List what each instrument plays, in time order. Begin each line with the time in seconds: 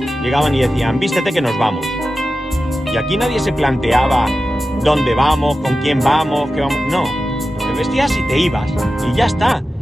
Already playing: upright bass D2, tine electric piano C4 D4 D#4 G4, string machine C4 G5 D6, synth texture C4
0.02 clean electric guitar G#4
0.07 clean electric guitar G4, shaker
0.39 upright bass G1, tine electric piano D#3 C4, shaker
0.43 tine electric piano D4 G4
0.62 shaker
0.78 upright bass C2, shaker
1.12 clean electric guitar C5, shaker
1.31 shaker
1.46 clean electric guitar B4, string machine F5, shaker
1.83 clean electric guitar B4, shaker
1.99 tine electric piano C4 D#4, shaker
2.05 tine electric piano C5
2.16 clean electric guitar C5, shaker
2.52 upright bass D2, shaker
2.72 shaker
2.87 clean electric guitar D#5, shaker
3.20 tine electric piano C4 D#4 G4, shaker
3.42 shaker
3.57 upright bass D#2, shaker
3.88 upright bass C2, tine electric piano G#3 C4 D#4, shaker
3.92 clean electric guitar C5, tine electric piano D5
4.11 shaker
4.26 string machine C4 D#4, clean electric guitar B4, shaker
4.60 shaker
4.77 tine electric piano G#3 C4 D#4, shaker
4.83 tine electric piano C5
4.96 clean electric guitar C5, shaker
5.31 upright bass D2, shaker
5.50 shaker
5.65 clean electric guitar G4, shaker
5.97 tine electric piano G#3 C4, shaker
6.01 tine electric piano D#4 D#5
6.20 shaker
6.35 shaker
6.70 clean electric guitar C5, shaker
6.90 shaker
7.04 clean electric guitar B4, string machine G5, shaker
7.41 shaker
7.57 tine electric piano G#3 C4, clean electric guitar B4, shaker
7.61 tine electric piano D#4 D#5
7.75 shaker
8.09 upright bass D2, clean electric guitar C5, shaker
8.29 shaker
8.43 shaker
8.76 tine electric piano G#3 C4, shaker
8.80 tine electric piano D#4 C5
8.99 shaker
9.13 upright bass F2, shaker
9.49 shaker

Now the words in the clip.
llegaban y decían, vístete que nos vamos. Y aquí nadie se planteaba dónde vamos, con quién vamos, qué vamos. No, te vestías y te ibas. Y ya está.